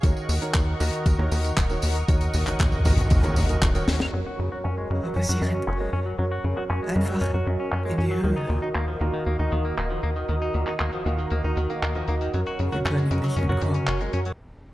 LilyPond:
<<
  \new Staff \with { instrumentName = "Analog synth pad" } { \time 4/4 \key ges \major \tempo 4 = 117 << { <ees'' des'''>1~ | <ees'' des'''>1 | <des'' des'''>1~ | <des'' des'''>1 |
<ees'' ees'''>1~ | <ees'' ees'''>1 | <des'' des'''>1 | } \\ { <bes' ges''>1~ | <bes' ges''>1 | <ges' bes'>1~ | <ges' bes'>1~ |
<ges' bes'>1~ | <ges' bes'>1~ | <ges' bes'>1 | } >> }
  \new Staff \with { instrumentName = "Grand piano" } { \time 4/4 \key ges \major <ees ees' ges' bes' des''>8. <ees ees' ges' bes' des''>8 r16 <ees ees' ges' bes' ees''>8. <ees ees' ges' bes' des''>16 <ees ees' ges' bes' ees''>16 r8 <ees ees' ges' bes' des''>16 r8 | <ees ees' ges' bes' des''>8. <ees ees' ges' bes' des''>8 r16 <ees ees' ges' bes' ees''>8. <ees ees' ges' bes' des''>16 r16 <ees ees' ges' bes' ees''>16 r16 <ees ees' ges' bes' des''>16 <ees' ges' bes' des''>8 | <ges des' ges' bes' des''>8. <ges des' ges' bes' des''>8 r16 <ges des' ges' bes' ees''>8. <ges des' ges' bes' des''>16 <ges des' ges' bes' ees''>16 r8 <ges des' ges' bes' des''>16 r8 | <ges des' ges' bes' des''>8. <ges des' ges' bes' des''>8 r16 <ges des' ges' bes' ees''>8. <ges des' ges' bes' des''>16 <ges des' ges' bes' ees''>16 r8 <ges des' ges' bes' des''>16 r8 |
<ees ees' ges' bes' ees''>8. <ees ees' ges' bes' ees''>8 r16 <ees ees' ges' bes' f''>8. <ees ees' ges' bes' ees''>16 <ees ees' ges' bes' f''>16 r8 <ees ees' ges' bes' ees''>16 r8 | <ees ees' ges' bes' ees''>8. <ees ees' ges' bes' ees''>8 r16 <ees ees' ges' bes' f''>8. <ees ees' ges' bes' ees''>16 r16 <ees ees' ges' bes' f''>16 r16 <ees ees' ges' bes' ees''>16 <ees' ges' bes' ees''>8 | <ges des' ges' bes' des''>8. <ges des' ges' bes' des''>8 r16 <ges des' ges' bes' ees''>8. <ges des' ges' bes' des''>16 <ges des' ges' bes' ees''>16 r8 <ges des' ges' bes' des''>16 r8 | }
  \new Staff \with { instrumentName = "Clean electric guitar" } { \time 4/4 \key ges \major r1 | r1 | ges16 ges'16 des16 ges'16 des'16 aes16 des16 ges16 des'16 ges'16 ges,16 des'16 des'16 aes16 des'16 ges16 | ges16 ges'16 des16 ges'16 des'16 aes16 des16 ges16 des'16 ges'16 ges,16 des'16 des'16 aes16 des'16 ges16 |
ees16 ees'16 bes,16 ees'16 bes16 f16 bes,16 ees16 bes16 ees'16 ees16 bes16 bes16 f16 bes16 ees16 | ees16 ees'16 bes,16 ees'16 bes16 f16 bes,16 ees16 bes16 ees'16 ees16 bes16 bes16 f16 bes16 ees16 | ges16 ges'16 des16 ges'16 des'16 aes16 des16 ges16 des'16 ges'16 ges,16 des'16 des'16 aes16 des'16 ges16 | }
  \new Staff \with { instrumentName = "Analog synth bass" } { \clef bass \time 4/4 \key ges \major ees,16 r16 ees,16 r16 ees,8 ees,16 r16 ees,16 ees,16 ees,8 ees,,8 ees,8 | ees,8 ees,16 r16 ees,16 r16 ees,8 ees,16 ees,16 ees,8 ees,,8 ees,8 | ges,16 r16 ges,16 r16 ges,8 ges,16 r16 ges,16 ges,16 ges,8 ges,,8 ges,8 | ges,8 ges,16 r16 ges,16 r16 ges,8 ges,16 ges,16 ges,16 r16 ges,8 ges,8 |
ees,16 r16 ees,16 r16 ees,8 ees,16 r16 ees,16 ees,16 ees,8 ees,,8 ees,8 | ees,8 ees,16 r16 ees,16 r16 ees,8 ees,16 ees,16 ees,16 r16 ees,8 ees,8 | ges,16 r16 ges,16 r16 ges,8 ges,16 r16 ges,16 ges,16 ges,8 ges,,8 ges,8 | }
  \new DrumStaff \with { instrumentName = "Drums" } \drummode { \time 4/4 <hh bd tamb>16 tamb16 <hho tamb>16 <hh tamb>16 <hc hh bd tamb>8 <hho tamb>16 <hh tamb>16 <hh bd tamb>8 <hho tamb>16 <hh tamb>16 <hc hh bd tamb>16 tamb16 <hho tamb>16 <hh tamb>16 | <hh bd tamb>16 <hh tamb>16 <hho tamb>16 <hc hh tamb>16 <hc hh bd tamb>16 tamb16 <hho bd tamb>16 <hh tamb>16 <hh bd tamb>16 <hh tamb>16 <hho tamb>16 <hh tamb>16 <hc hh bd tamb>16 <hh tamb>16 <hho sn tamb>16 <sn tamb>16 | r4 hc4 hh4 hc8 hh16 hh16 | hh8 hh16 hc16 <hc hh>8 hh16 hh16 hh8 hh16 hh16 <hc hh>16 hh16 hh16 hh16 |
hh16 hh16 hh16 hh16 <hc hh>16 hh16 hh16 hh16 hh8 hh16 hh16 <hc hh>16 hh16 hh16 hh16 | hh16 hh16 hh16 <hc hh>16 <hc hh>16 hh16 hh16 hh16 hh8 hh16 hh16 <hc hh>16 hh16 hh16 hh16 | hh16 hh16 hh16 hh16 <hc hh>16 hh16 hh16 hh16 hh8 hh16 hh16 <hc hh>16 hh16 hh16 hh16 | }
>>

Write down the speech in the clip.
sie rennt einfach in die Höhle. Wir können ihm nicht entkommen.